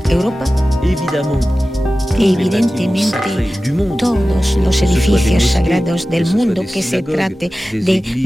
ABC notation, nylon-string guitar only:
X:1
M:4/4
L:1/8
Q:"Swing 16ths" 1/4=117
K:Cm
V:1 name="Nylon-string guitar"
C, B, E4- E G | G,, B, D4- D G | [C,G,B,EG]8- | [C,G,B,EG]8 |]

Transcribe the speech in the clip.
Europa. Évidemment evidentemente todos los edificios sagrados del mundo, que se trate de